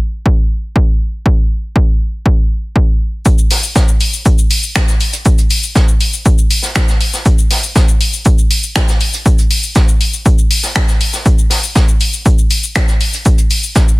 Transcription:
0.26 kick
0.76 kick
1.26 kick
1.76 kick
2.26 kick
2.76 kick
3.25 kick, shaker
3.38 shaker
3.51 snare, open hi-hat, shaker
3.63 shaker
3.76 kick, snare, shaker
3.88 shaker
4.00 open hi-hat, shaker
4.13 shaker
4.26 kick, shaker
4.38 shaker
4.50 open hi-hat, shaker
4.63 shaker
4.76 finger snap, kick, snare, shaker
4.88 snare, shaker
5.00 open hi-hat, shaker
5.13 closed hi-hat, shaker
5.25 kick, shaker
5.38 closed hi-hat, shaker
5.50 open hi-hat, shaker
5.63 shaker
5.75 kick, snare, shaker
5.88 shaker
6.00 open hi-hat, shaker
6.13 shaker
6.25 kick, shaker
6.38 shaker
6.50 open hi-hat, shaker
6.62 snare, shaker
6.75 finger snap, kick, snare, shaker
6.88 snare, shaker
7.01 open hi-hat, shaker
7.13 snare, shaker
7.25 kick, shaker
7.38 shaker
7.51 snare, open hi-hat, shaker
7.63 shaker
7.76 kick, snare, shaker
7.88 shaker
8.01 open hi-hat, shaker
8.13 shaker
8.25 kick, shaker
8.38 shaker
8.51 open hi-hat, shaker
8.63 shaker
8.76 finger snap, kick, snare, shaker
8.88 snare, shaker
9.00 open hi-hat, shaker
9.13 closed hi-hat, shaker
9.26 kick, shaker
9.38 closed hi-hat, shaker
9.51 open hi-hat, shaker
9.63 shaker
9.75 kick, snare, shaker
9.88 shaker
10.01 open hi-hat, shaker
10.13 shaker
10.26 kick, shaker
10.38 shaker
10.51 open hi-hat, shaker
10.63 snare, shaker
10.75 finger snap, kick, snare, shaker
10.88 snare, shaker
11.01 open hi-hat, shaker
11.13 snare, shaker
11.26 kick, shaker
11.38 shaker
11.50 snare, open hi-hat, shaker
11.63 shaker
11.75 kick, snare, shaker
11.88 shaker
12.00 open hi-hat, shaker
12.13 shaker
12.26 kick, shaker
12.38 shaker
12.50 open hi-hat, shaker
12.63 shaker
12.75 finger snap, kick, snare, shaker
12.88 snare, shaker
13.00 open hi-hat, shaker
13.13 closed hi-hat, shaker
13.25 kick, shaker
13.38 closed hi-hat, shaker
13.50 open hi-hat, shaker
13.63 shaker
13.75 kick, snare, shaker
13.88 shaker

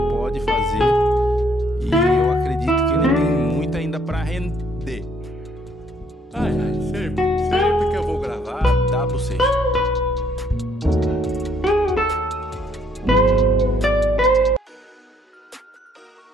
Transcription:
Already playing: E1 F#3 A3 B3 C#4 E4 F#4 G#4 B4
0.48 A4
0.77 B1
0.81 G#4
1.88 D2
1.92 F#4
2.68 E4
2.95 E3 A3
3.02 D4 F#4
3.76 muted upright bass stroke
4.10 A1
6.01 muted upright bass stroke
6.36 E1 D#3 G#3 C#4
6.41 F#4
7.18 F#4
7.53 G#4
8.26 muted upright bass stroke
8.61 B1 B4
9.40 C#5
9.75 B4
10.50 A#2
10.82 D#2 D#3 A3 C#4
10.88 F#4
11.64 G#4
11.97 A4
13.03 F#3
13.07 G#1 B2 E4 C5
13.13 G#4
13.65 B4
13.84 D5
14.19 C5

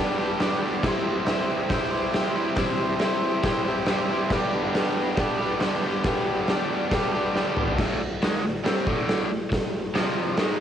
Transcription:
Already playing: G3 B3 D4 G4 B4
0.00 D4 G4
0.18 B3 D4 G4
0.23 G3
0.39 G2 D3 G3 B3 D4 G4 B4, snare, open hi-hat
0.62 B3 D4 G4
0.66 G3
0.83 C3 G3 C4 E4 G4 C5, kick, snare, crash
0.87 G4 C5
1.25 C4 E4 G4, snare, open hi-hat
1.30 C5
1.69 C4 E4 G4, kick, snare, open hi-hat
1.74 G4 C5
1.91 E4 G4 C5
1.95 C4
2.12 C3 G3 C4 E4 G4, snare, open hi-hat
2.17 C5
2.35 C4 E4 G4 C5
2.56 C3 G3 C4 E4 G4 C5, kick, snare, open hi-hat
2.60 G4 C5
2.99 C4 E4 G4, snare, open hi-hat
3.04 E4 G4 C5
3.43 C4 E4 G4, kick, snare, open hi-hat
3.47 C5
3.65 E4 G4 C5
3.70 C4
3.86 C3 G3 C4 E4 G4 D5, snare, open hi-hat
3.91 C5
4.08 E4 G4 C5
4.13 C4
4.29 G2 D3 G3 D4 G4 B4, kick, snare, crash
4.33 B3 D4 G4
4.72 G3 B3 D4 G4 B4, snare, open hi-hat
4.77 D4 G4
5.16 G3 B3 D4 G4, kick, snare, open hi-hat
5.20 G4 B4
5.38 B3 D4 G4
5.42 G3
5.60 G2 D3 G3 B3 D4 G4 B4, snare, open hi-hat
5.64 G4
5.83 B3 D4 G4
5.87 G3
6.03 G2 D3 G3 B3 D4 G4 B4, kick, snare, open hi-hat
6.08 G4
6.46 G3 B3 D4 G4, snare, open hi-hat
6.50 D4 G4 D5
6.90 G3 B3 D4 G4, kick, snare, open hi-hat
6.94 D4 G4 B4
7.13 B3 D4 G4
7.17 G3
7.33 G2 D3 G3 B3 D4 G4 B4, snare
7.56 B3 D4 G4, mid tom
7.61 G3
7.68 floor tom
7.77 D2 A2 D3, kick, snare, crash
8.01 muted overdriven electric guitar stroke
8.22 G#2 D#3 G#3, snare, open hi-hat
8.44 D2 A2
8.64 C3 G3 C4, snare, open hi-hat
8.87 D2 A2 D3, kick
9.09 snare, open hi-hat
9.29 D2 A2
9.50 muted overdriven electric guitar stroke, kick, snare, open hi-hat
9.94 F2 C3 F3, snare, open hi-hat
10.37 G#2 D#3 G#3, snare, open hi-hat

